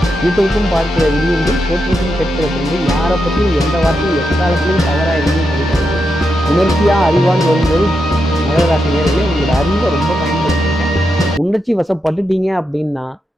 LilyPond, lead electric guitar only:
\new Staff \with { instrumentName = "Lead electric guitar" } { \time 4/4 \key ees \lydian \tempo 4 = 63 g''8 f''8 g''4 f''4 ees''4 | g''4 a''4 g''8 ees''8 bes'4 | ees''4 f''4 ees''8 bes'8 bes''4 | }